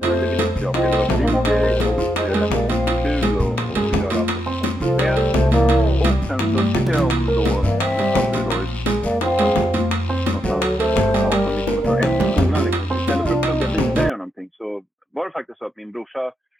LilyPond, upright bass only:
\new Staff \with { instrumentName = "Upright bass" } { \clef bass \time 4/4 \key bes \major \tempo 4 = 170 f,4. c,4. bes,,4~ | bes,,4. f,4. bes,,4~ | bes,,4. bes,4 g,8 f,4~ | f,4. c,4. c,4~ |
c,4. g,4. c,4~ | c,4. g,4. bes,,4~ | bes,,4. f,4. f,4~ | f,4. d,4. g,,4~ |
g,,4. c,4 e,8 f,4~ | f,4. c,4. bes,,4 | }